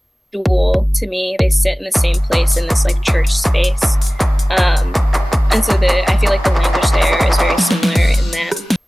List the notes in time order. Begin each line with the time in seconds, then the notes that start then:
0.46 kick
0.74 kick
1.39 kick
1.95 kick, clap, closed hi-hat
2.14 closed hi-hat
2.33 kick, clap, closed hi-hat
2.52 open hi-hat
2.57 closed hi-hat
2.70 kick, clap, closed hi-hat
2.89 closed hi-hat
3.08 kick, clap, closed hi-hat
3.27 closed hi-hat
3.45 kick, clap, closed hi-hat
3.64 closed hi-hat
3.83 kick, clap, closed hi-hat
4.02 open hi-hat
4.07 closed hi-hat
4.20 kick, clap, closed hi-hat
4.39 closed hi-hat
4.58 kick, clap, closed hi-hat
4.77 closed hi-hat
4.95 kick, clap, closed hi-hat
5.14 clap, closed hi-hat
5.33 kick, clap, closed hi-hat
5.51 clap, open hi-hat
5.56 closed hi-hat
5.70 kick, clap, closed hi-hat
5.89 clap, closed hi-hat
6.08 kick, clap, closed hi-hat
6.27 clap, closed hi-hat
6.45 kick, clap, closed hi-hat
6.55 clap
6.64 clap, closed hi-hat
6.74 clap
6.83 kick, clap, closed hi-hat
6.93 clap
7.02 clap, open hi-hat
7.07 closed hi-hat
7.12 clap
7.20 kick, clap, closed hi-hat
7.31 clap
7.39 clap, closed hi-hat
7.49 clap
7.58 snare
7.71 snare
7.83 snare
7.95 kick, closed hi-hat, crash
8.14 closed hi-hat
8.33 closed hi-hat
8.52 cross-stick, closed hi-hat
8.56 closed hi-hat
8.70 snare, closed hi-hat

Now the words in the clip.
dual to me. They sit in the same place in this like church space. Um, and so the I feel like the language there is very similar in them.